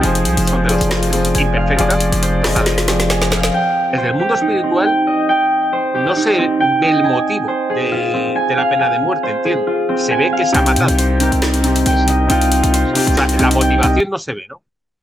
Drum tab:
HH |xxxxx-xxxxxxx---|xxxxx-oxxxxxx---|----------------|----------------|
SD |--------o-------|------o-oooooooo|----------------|----------------|

HH |----------------|----------------|xxxxx-xxxxxxx-x-|xxxxx-oxxxxxx-x-|
SD |----------------|----------------|--------o-------|--------o-------|